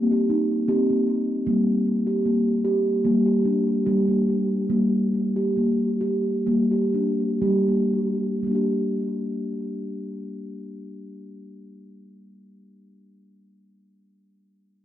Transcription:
Already playing: A#3 C4
0.12 G4
0.30 D#4
0.68 C4 G4
0.90 A#3
1.47 G3 A#3
2.07 G4
2.25 A#3
2.65 G4
3.04 G3 A#3
3.26 G4
3.45 D4
3.86 G3 G4
4.08 A#3
4.70 G3 A#3
5.36 G4
5.57 A#3
6.01 G4
6.47 G3 A#3
6.71 G4
6.94 D4
7.42 G3 G4
7.68 A#3
8.43 G3
8.47 A#3 D4
8.55 G4

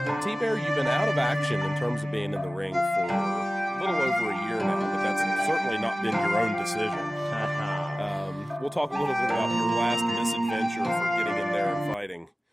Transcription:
Already playing: C4 F4 G4 C5
0.06 D3 D4 D5, high woodblock
0.85 high woodblock
1.61 high woodblock
2.36 low woodblock
2.72 F3 F4 F5
3.03 A#5
3.09 G3 G4 G5, high woodblock
3.66 G4
3.78 G4 G5
3.85 F3 F4 F5, high woodblock
4.24 G4 G5
4.30 A#5
4.36 G5
4.60 G3 G4 G5, high woodblock
4.80 D4
5.00 G4
5.19 A#4
5.38 D5, low woodblock
6.07 G4 G5
6.12 F3 F4 F5, high woodblock
6.53 G4 G5
6.91 D3 D4 D5, high woodblock, low woodblock
7.71 high woodblock
8.50 low woodblock
8.90 G3 G4 G5
8.96 A#5
9.06 G5
9.23 C5
9.29 A#2 A#3 A#4 A#5, high woodblock
9.50 F3
9.69 A#3
9.90 C4
10.08 F4, high woodblock
10.49 G5
10.85 F3 F4 F5, high woodblock
11.25 D4 D5
11.56 F5
11.63 D3 D4 D5, low woodblock
11.72 D4
11.79 D4
11.88 D4

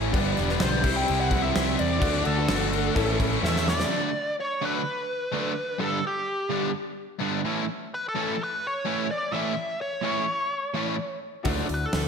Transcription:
Already playing: A1 A2 E3 A3 C#4 E4
0.11 G1 G2 D3 G3 B3 D4 G4 B4, kick, crash
0.16 D4
0.37 E1 G3 B3 D4, snare, crash
0.48 D4 G4 B4, snare
0.60 B1 D3 G3 B3 C5, snare, crash
0.64 D4
0.71 D4 G4 B4
0.83 C2 C3 G3 C4 E4 G4 C5, kick, crash
0.96 G5
1.06 C2 C3 G3 C4 E4, crash
1.20 F#5
1.31 C2 G3 C4 E4, kick, crash
1.42 E5
1.53 C2 C3 G3 C4 E4, snare, crash
1.79 E2 D5, crash
1.99 D2 D3 A3 D4 F#4 A4, kick, crash
2.24 D2 A3 D4 F#4 A4, crash
2.36 D4 F#4 B4
2.48 G1 D3 A3 D4 F#4, snare, crash
2.59 D4 F#4 A4
2.72 A3 D4 F#4, crash
2.94 A1 A2 E3 A3 C#4 E4 A4, kick, crash
3.18 A3 C#4 E4, kick, crash
3.42 E2 E3 A3 C#4 E4 E5, snare
3.56 snare
3.68 D5, snare
3.80 snare
3.90 D3 F#3 A3 D4
4.40 C#5
4.62 D3 F#3 A3 D4 B4
5.32 D3 F#3 A3 D4
5.78 G2 D3 G3 B3 D4 A4
6.07 G4
6.50 G2 D3 G3 B3 D4
7.19 G2 D3 G3 B3 D4
7.44 A2 E3 A3 C#4 E4
7.94 B4
8.09 A4
8.15 A2 E3 A3 C#4 E4
8.44 B4
8.67 C#5
8.85 A2 E3 A3 C#4 E4
9.11 D5
9.33 A2 E3 A3 C#4 E4 E5
9.81 C#5
10.03 A2 E3 A3 C#4 E4
10.74 A2 E3 A3 C#4 E4
11.43 D2 D3 F#3 D4 E4 F#4, kick, open hi-hat
11.47 A3 D4
11.69 D2, open hi-hat
11.74 B4
11.86 A4
11.93 D2, snare, open hi-hat

